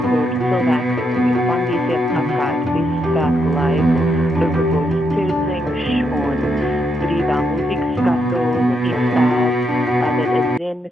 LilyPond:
<<
  \new Staff \with { instrumentName = "Felt piano" } { \time 7/4 \key b \minor \tempo 4 = 159 b4 fis'8 b4 a'8 b8 fis'4 d'8 fis'8 d'8 fis'8 d'8 | d'4 g'8 b4 g'8 b8 g'4 d'8 g'8 d'8 g'8 d'8 | d'4 a'8 b4 a'8 a8 fis'4 d'8 fis'8 d'8 fis'8 d'8 | b4 fis'8 b4 a'8 b8 fis'4 d'8 fis'8 d'8 fis'8 d'8 | }
  \new Staff \with { instrumentName = "Cello" } { \clef bass \time 7/4 \key b \minor b,1.~ b,4 | e,1.~ e,4 | d,1.~ d,4 | b,1.~ b,4 | }
>>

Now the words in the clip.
kur cilvēki you know, vandīsies mm. -hmm. apkārt visu svētku laiku. Tur, kur būs tirdziņš un brīvā mūzikas skatu un izstādes. Tātad es zinu,